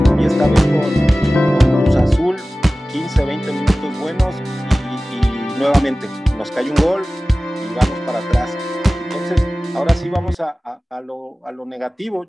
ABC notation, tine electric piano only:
X:1
M:4/4
L:1/16
Q:1/4=116
K:Ddor
V:1 name="Tine electric piano"
[G,DEFc] [G,DEFBc]4- [G,DEFBc] z4 [G,DEFc]2 z [G,DEFd]2 z | z16 | z16 | z16 |
z16 |]